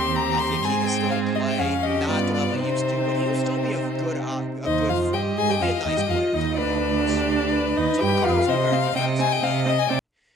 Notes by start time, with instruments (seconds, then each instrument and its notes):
Already playing: cello D#2, viola C4, violin G4 C6
0.16 violin A#5
0.40 violin C6
0.65 cello G#2, viola C4, violin G#4 G#5
0.88 violin G5
1.11 violin F5
1.35 violin D#5
1.48 violin G5
1.59 cello F2, viola C#4, violin G#4 F5
1.83 violin G4 D#5
2.09 cello G2, viola B3, violin F4 D5
2.34 violin D5
2.60 cello C3, viola C4, violin D#4 C5
4.65 cello D#2, viola D#4, violin C5 D#5
4.89 cello F2, viola F4, violin F5
5.13 cello G2, viola G4, violin D#5 G5
5.38 cello G#2, viola G#4, violin G#5
5.50 cello G2, viola G4, violin G5
5.62 cello F2, viola F4, violin F5
5.86 cello D#2, viola D#4, violin D#5
5.97 cello G2, viola G4, violin G5
6.10 cello F2, viola F4, violin F5
6.33 cello D#2, viola D#4, violin D#5
6.57 cello D2, viola D4, violin B4 D5
7.06 violin G4
7.53 violin B4
7.77 cello D#2, viola D#4, violin D#5
8.01 cello G2, viola G4, violin G5
8.25 cello F2, viola F4, violin F5
8.48 cello C3, viola C4, violin C5 D#5
8.72 viola C4, violin F5
8.95 cello C3, viola C4, violin D#5 G5
9.19 viola C4, violin G#5
9.32 violin G5
9.42 cello C3, viola C4, violin F5
9.66 viola C4, violin D#5
9.79 violin G#5
9.89 cello C3, viola C4, violin D5 G5